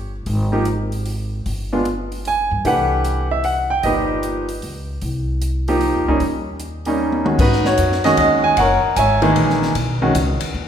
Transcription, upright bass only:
Already playing: G1
0.26 G#1
1.46 G1
2.51 G2
2.65 C2
3.84 G1
4.63 C#2
5.02 C2
5.95 D#2
6.08 D2
6.20 D#2
7.39 G#2
7.78 F#2
8.18 D#2
8.57 F#1
8.84 muted upright bass stroke
8.97 G#1
9.36 A#1
9.75 B1
10.15 C#2
10.41 muted upright bass stroke
10.55 D#2

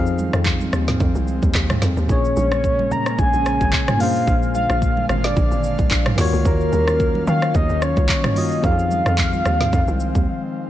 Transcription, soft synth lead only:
2.10 C#5
2.91 A#5
3.19 G#5
4.00 F5
4.55 F5
5.09 F5
5.24 D5
6.46 A#4
7.28 F5
7.56 D#5
7.83 C#5
8.10 C#5
8.37 D#5
8.65 F5

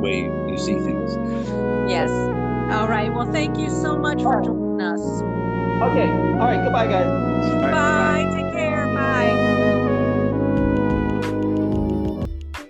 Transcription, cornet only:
Already playing: C#5
1.45 B4
2.33 G#4
3.25 F#4
5.05 A#4
6.35 F#5
6.77 E5
8.55 D#5
9.87 C#5
10.33 B4
12.16 C#5

